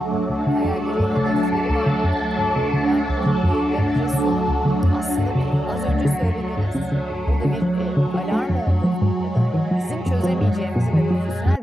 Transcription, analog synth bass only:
0.29 0.43 D2 medium
0.46 0.56 D3 loud
0.64 0.74 F#2 medium
0.99 1.13 G#2 medium
1.16 1.31 C#3 medium
1.34 1.43 D3 medium
1.69 1.83 D2 medium
1.86 1.96 D3 loud
2.03 2.13 F#2 medium
2.38 2.53 G#2 medium
2.56 2.70 C#3 medium
2.73 2.83 D3 medium
3.08 3.23 D2 medium
3.25 3.35 D3 loud
3.43 3.53 F#2 medium
3.78 3.92 G#2 medium
3.95 4.10 C#3 medium
4.13 4.22 D3 medium
4.48 4.62 D2 medium
4.65 4.75 D3 loud
4.82 4.92 F#2 loud
5.17 5.32 G#2 medium
5.35 5.49 C#3 medium
5.52 5.62 D3 medium
5.87 6.02 D2 medium
6.05 6.14 D3 loud
6.22 6.32 F#2 medium
6.57 6.71 G#2 medium
6.75 6.89 C#3 medium
6.92 7.01 D3 medium
7.27 7.41 D2 medium
7.44 7.54 D3 loud
7.62 7.76 F#3 loud
7.97 8.06 D3 medium
8.14 8.24 F#3 medium
8.32 8.46 A3 medium
8.49 8.59 F#2 medium
8.66 8.81 F#2 medium
8.84 8.93 F#3 loud
9.01 9.11 G#2 medium
9.36 9.51 B2 medium
9.54 9.68 E3 medium
9.71 9.81 F#3 medium
10.06 10.20 F#2 medium
10.24 10.33 F#3 loud
10.41 10.50 G#2 loud
10.76 10.90 B2 medium
10.93 11.08 E3 medium
11.10 11.20 F#3 medium
11.45 11.56 F#2 medium

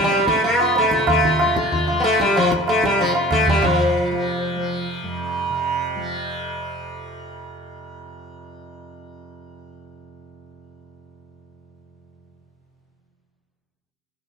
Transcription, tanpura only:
0.00 0.48 F2 medium
0.00 0.95 C3 medium
0.00 1.45 F3 medium
0.49 2.38 F2 medium
0.96 2.85 C3 medium
1.45 1.92 F3 medium
1.92 3.33 F3 medium
2.38 5.03 F2 medium
2.85 3.63 C3 medium
3.33 4.11 F3 medium
3.63 5.49 C3 medium
4.11 4.55 F3 medium
4.55 5.95 F3 medium
5.03 12.18 F2 medium
5.49 12.64 C3 medium
5.95 12.96 F3 medium

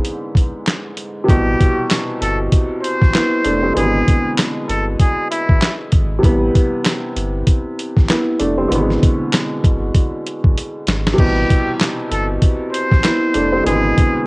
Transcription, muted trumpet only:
1.28 1.86 G4 loud
2.22 2.38 A4 medium
2.82 3.72 C5 medium
3.76 4.34 G#4 loud
4.69 4.85 A4 medium
5.00 5.28 G#4 medium
5.30 5.77 E4 medium
11.18 11.76 G4 loud
12.11 12.28 A4 medium
12.72 13.61 C5 medium
13.66 14.24 G#4 loud

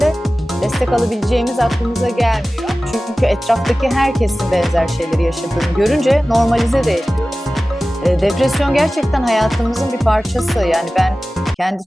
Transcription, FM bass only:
0.01 0.10 F2 medium
0.39 0.46 D#2 loud
0.49 0.59 F2 loud
0.63 0.71 C2 loud
0.88 0.95 C2 loud
0.98 1.08 F2 loud
1.23 1.32 F#2 loud
1.61 1.68 C#2 medium
1.96 2.06 F#2 medium
2.34 2.42 C#2 loud
2.69 2.79 C#2 medium
2.83 2.90 C#2 loud
3.18 3.27 A#1 loud
3.56 3.63 F2 medium
3.91 4.01 A#1 medium
4.29 4.37 G#2 loud
4.40 4.49 A#1 loud
4.53 4.61 F2 loud
4.78 4.85 F2 medium
4.88 4.98 A#1 loud
5.13 5.23 D#2 loud
5.51 5.59 A#1 medium
5.86 5.96 D#2 medium
6.24 6.32 C#2 loud
6.35 6.45 D#2 loud
6.48 6.56 A#1 loud
6.73 6.81 A#1 loud
6.83 6.93 D#2 loud
7.08 7.18 F2 loud
7.46 7.54 C2 medium
7.81 7.91 F2 medium
8.19 8.27 D#2 loud
8.30 8.40 F2 loud
8.44 8.51 C2 loud
8.68 8.76 C2 medium
8.79 8.89 F2 loud
9.03 9.13 F#2 loud
9.41 9.49 C#2 medium
9.76 9.86 F#2 medium
10.01 10.10 A#2 medium
10.25 10.57 F#2 loud
10.98 11.08 A#1 loud
11.36 11.44 F2 medium

